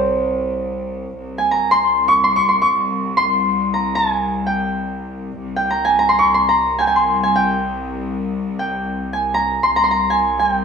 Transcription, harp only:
Already playing: C5 G5 A#5
1.38 G#5
1.51 A#5
1.71 C6
2.08 C#6
2.24 C6
2.36 C#6
2.49 C6
2.62 C#6
3.17 C6
3.74 A#5
3.95 G#5
4.47 G5
5.56 G5
5.70 A#5
5.85 G#5
5.99 A#5
6.09 C6
6.19 C#6
6.34 C6
6.49 A#5
6.79 G5 G#5
6.87 G#5
6.96 C6
7.23 G#5
7.36 G5
8.59 G5
9.13 G#5
9.34 A#5
9.63 C6
9.76 A#5
9.84 C6
9.91 A#5
10.10 G#5
10.39 G5

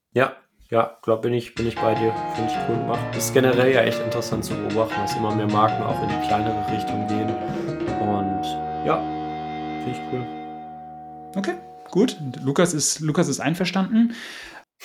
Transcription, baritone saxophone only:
1.77 F3
2.36 D#3
2.56 C#3
2.95 B2
3.14 A#2
3.73 A#2
4.13 A#2
4.91 F3
5.51 D#3
5.70 C#3
5.90 F3
6.09 D#3
7.87 D#2

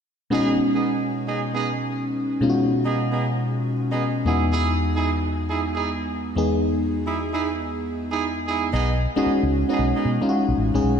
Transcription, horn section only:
0.31 B3 D#4 G#4
0.74 B3 D#4 G#4
1.27 B3 D#4 G#4
1.53 B3 D#4 G#4
2.85 B3 D#4 G#4
3.11 B3 D#4 G#4
3.90 B3 D#4 G#4
4.26 D#4 E4 G#4
4.52 D#4 E4 G#4
4.95 D#4 E4 G#4
5.48 D#4 E4 G#4
5.74 D#4 E4 G#4
7.06 D#4 E4 G#4
7.32 D#4 E4 G#4
8.11 D#4 E4 G#4
8.47 D#4 E4 G#4
8.73 B3 D#4 G#4
9.16 B3 D#4 G#4
9.69 B3 D#4 G#4
9.95 B3 D#4 G#4

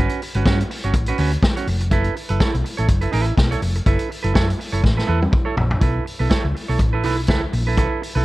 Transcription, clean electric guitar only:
Already playing: C#4
0.00 F#4 B4
0.22 muted clean electric guitar stroke
0.35 C#4 F#4 B4
0.46 C#4 F#4 C#5
0.59 muted clean electric guitar stroke
0.70 muted clean electric guitar stroke
0.84 C#4 F#4 C#5
0.95 muted clean electric guitar stroke
1.08 C#4 F#4 B4
1.19 C#4 F#4 B4
1.33 muted clean electric guitar stroke
1.43 muted clean electric guitar stroke
1.56 C#4 F#4 C#5
1.68 muted clean electric guitar stroke
1.81 muted clean electric guitar stroke
1.91 E4 A4 B4
2.16 muted clean electric guitar stroke
2.29 E4 A4 B4
2.40 E4 A4 C#5
2.53 muted clean electric guitar stroke
2.64 muted clean electric guitar stroke
2.77 E4 A4 C#5
2.88 muted clean electric guitar stroke
3.01 E4 A4 B4
3.12 E4 A4 B4
3.27 muted clean electric guitar stroke
3.37 muted clean electric guitar stroke
3.51 E4 A4 C#5
3.62 muted clean electric guitar stroke
3.76 muted clean electric guitar stroke
3.86 E4 A4 B4
4.10 muted clean electric guitar stroke
4.23 E4 A4 B4
4.34 E4 A4 C#5
4.48 muted clean electric guitar stroke
4.59 muted clean electric guitar stroke
4.72 E4 A4 C#5
4.83 muted clean electric guitar stroke
4.97 E4 A4 B4
5.07 E4 A4 B4
5.21 muted clean electric guitar stroke
5.31 muted clean electric guitar stroke
5.45 E4 A4 C#5
5.56 muted clean electric guitar stroke
5.71 muted clean electric guitar stroke
5.81 E4 A4 B4
6.05 muted clean electric guitar stroke
6.19 E4 A4 B4
6.30 E4 A4 C#5
6.45 muted clean electric guitar stroke
6.55 muted clean electric guitar stroke
6.68 E4 A4 C#5
6.80 muted clean electric guitar stroke
6.93 E4 A4 B4
7.04 E4 A4 B4
7.17 muted clean electric guitar stroke
7.28 E4 A4 B4
7.42 muted clean electric guitar stroke
7.53 muted clean electric guitar stroke
7.67 E4 A4 B4
7.77 E4 A4 B4
8.02 muted clean electric guitar stroke
8.15 E4 A4 B4

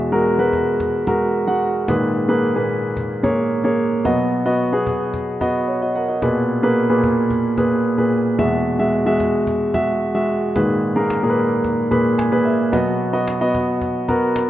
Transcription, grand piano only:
Already playing: E2 B2 G#3 F#4 E5
0.12 G#3 F#4 A#4
0.39 G#3 F#4 B4
1.07 G#3 F#4 A#4
1.47 G#3 F#4 F#5
1.88 G#2 A#2 D#3 G#4 B4
2.28 A#3 G#4 B4
2.55 A#2 G#4 B4
3.23 A#3 G#4 C#5
3.64 A#3 G#4 C#5
4.05 B2 F#3 B3 F#4 D#5
4.46 B3 F#4 D#5
4.72 B3 F#4 G#4
5.41 B3 F#4 D#5
5.68 C#5
5.82 F#4 D#5
5.96 A#4 F#5
6.08 F#4 D#5
6.22 A#2 B2 G#4 B4
6.63 A#3 G#4 B4
6.89 A#2 G#4 B4
7.57 A#2 G#4 B4
7.98 A#2 G#4 B4
8.38 E2 B2 G#3 F#4 E5
8.79 G#3 F#4 E5
9.06 G#3 F#4 E5
9.74 G#3 F#4 E5
10.14 G#3 F#4 E5
10.55 G#2 A#2 D#3 G#4 B4
10.96 A#3 G#4 A#4
11.23 A#2 G#4 A#4
11.30 B4
11.91 A#2 G#4 B4 B5
12.18 G#5
12.32 A#2 G#4 B4
12.45 E5
12.72 B2 F#3 B3 F#4 D#5
13.13 B3 F#4 D#5
13.41 B3 F#4 D#5
14.08 B3 F#4 A#4

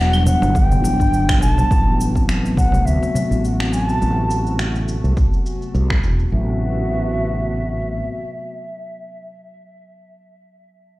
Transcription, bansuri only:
Already playing: F#5
0.26 F#5
0.55 G5
1.42 A5
2.58 F#5
2.86 E5
3.73 G#5
3.89 A5
6.32 E5

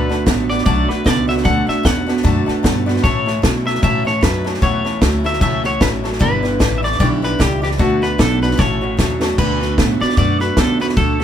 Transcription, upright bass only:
Already playing: D2
0.27 A1
0.66 B1
0.89 muted upright bass stroke
1.06 C#2
1.45 D2
1.68 muted upright bass stroke
1.85 E2
2.24 F#2
2.48 muted upright bass stroke
2.64 G2
3.04 A2
3.43 B2
3.83 A2
4.23 F#2
4.62 E2
5.02 D2
5.41 C#2
5.81 A1
6.21 G1
6.60 A1
7.00 B1
7.40 C#2
7.79 D2
8.19 B1
8.59 A1
8.99 E2
9.38 D2
9.78 A2
10.01 muted upright bass stroke
10.17 F#2
10.57 E2
10.97 D2

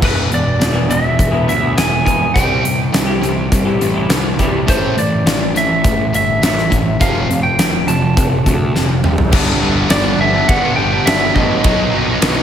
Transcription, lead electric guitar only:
0.05 B4
0.34 D5
0.91 E5
1.49 E5
1.78 G#5
2.06 G#5
2.34 G5
4.70 C5
4.99 D5
5.57 E5
6.15 E5
6.44 E5
7.01 F5
7.43 G5
7.88 A5
9.91 D5
10.21 E5
10.48 F#5
10.76 G5
11.06 E5
11.35 D#5

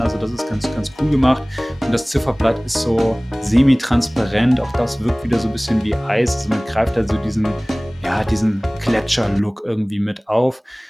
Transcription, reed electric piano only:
Already playing: F#5
0.05 D#4 G4 A#4 D#5
0.39 D#4 G4 A#4 D#5
0.64 D#4 G4 A#4 D#5
0.99 D#4 G4 A#4 D#5
1.22 D#4 G4 A#4 F5
1.58 D#4 G4 A#4 C#5
1.82 D#4 G4 A#4 F5
2.17 D#4 G4 A#4 D#5
2.41 D#4 G#4 B4 D#5
2.75 D#4 G#4 B4 D#5
2.98 D#4 G#4 B4 F5
3.32 D#4 G#4 B4 F#5
3.56 D#4 G#4 B4 C#5
3.91 D#4 G#4 B4 F5
4.16 C#5 F5
4.33 D#5 F#5
4.52 F5 G#5
4.63 G#5 B5
4.74 F4 G#4 C#5 F5
5.09 F4 G#4 C#5 D#5
5.33 F4 G#4 C#5 F5
5.68 F4 G#4 C#5 G#5
5.92 F4 G#4 C#5 F5
6.27 F4 G#4 C#5 F5
6.51 F4 G#4 C#5 F5
6.87 F4 G#4 C#5 F5
7.09 F4 G#4 C#5 D#5
7.44 F4 G#4 C#5 D#5
7.70 F4 G#4 C#5 D#5
8.04 F4 G#4 C#5 F5
8.27 F4 G#4 C#5 G#5
8.63 F4 G#4 C#5 F5
8.87 F4 G#4 C#5 D#5
9.21 F4 G#4 C#5 F5

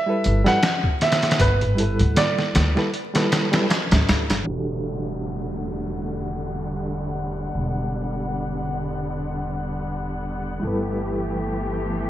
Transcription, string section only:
4.46 D3 G3 A3 F#5
7.56 B3
10.61 E3 A3 G4

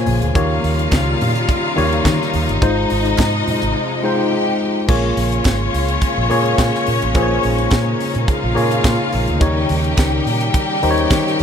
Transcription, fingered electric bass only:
0.07 A#1
0.22 D2
0.35 D#2
0.64 D#2
0.92 C#2
1.21 A#2
1.78 D#2
2.05 D#3
2.34 D#2
2.49 G1
2.62 G#1
2.91 G#1
3.19 G#2
3.62 G#1
4.89 A#1
5.17 A#1
5.45 G#1
5.74 C#2
6.18 A#1
6.31 A#2
6.58 A#2
6.88 A#2
7.03 A1
7.15 A#1
7.45 A#1
7.72 A#2
8.16 A#2
8.44 A#1
8.57 A#2
8.85 A#2
9.14 A#1
9.29 D2
9.41 D#2
9.70 D#2
9.98 C#2
10.27 A#2
10.83 D#2
11.11 D#3

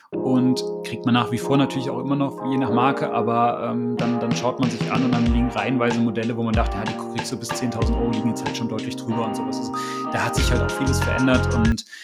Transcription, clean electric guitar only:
0.14 F3 D#4 G#4
0.19 C5
1.42 F3 D#4 G#4 C5
2.38 D#4 G#4 C5
2.69 A#3 F4 G#4
2.74 D5
3.97 A#3 F4 G#4 D5
4.93 F4 G4 D5
5.25 A#3 F4
5.29 G4 D5
6.53 A#3 F4 G4 D5
7.49 F4 G4 D5
7.80 C3 A#3 D#4
7.86 G4
9.09 C3 A#3 D#4 G4
10.04 A#3 D#4 G4
10.37 F3 D#4 G#4 C5
10.69 F3 D#4 G#4 C5
10.86 D#4 G#4 C5
11.00 F3 D#4 G#4 C5
11.32 F3 D#4 G#4 C5
11.49 D#4 G#4 C5

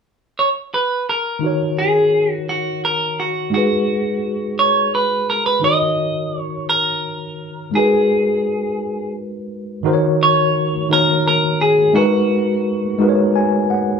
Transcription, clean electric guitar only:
0.39 C#5
0.74 B4
1.09 A#4
1.79 G#4
2.32 F#4
2.49 F#4
2.85 A#4
3.20 F#4
3.54 F#4
4.59 C#5
4.95 B4
5.30 A#4
5.46 B4
5.64 D#5
6.39 C#5
6.69 A#4
7.75 G#4
10.23 C#5
10.93 A#4
11.28 A#4
11.61 G#4
11.96 F#4

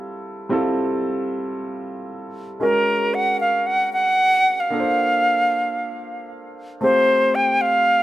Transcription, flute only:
2.62 A#4
3.14 F#5
3.40 F5
3.67 F#5
3.93 F#5
4.60 F5
6.82 C5
7.35 G5
7.61 F5

